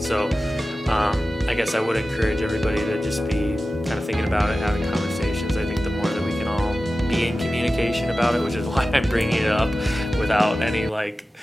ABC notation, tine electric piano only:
X:1
M:4/4
L:1/16
Q:1/4=110
K:Elyd
V:1 name="Tine electric piano"
z [B,EGc]4 z [B,EGc]6 z4 | [B,EGc]2 z [B,EGc]3 z [B,EGc]6 z3 | [G,B,EB]2 z [G,B,EB]2 z [G,B,EB]2 z [G,B,EB]2 z [G,B,EB]3 z | [G,B,EB]2 z [G,B,EB]2 z [G,B,EB]2 z [G,B,EB]2 z [G,B,EB]3 z |
[G,B,DB]2 z [G,B,DB]2 z [G,B,DB]2 z [G,B,DB]2 z [G,B,DB]3 z |]
V:2 name="Tine electric piano" clef=bass
C,4 z8 z2 C,2- | C,4 z12 | E,6 z8 z2 | E,6 z8 z2 |
D,6 z8 z2 |]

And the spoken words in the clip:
So um, I guess I would encourage everybody to just be kind of thinking about it, having conversations. I think the more that we can all be in communication about it, which is why I'm bringing it up without any like,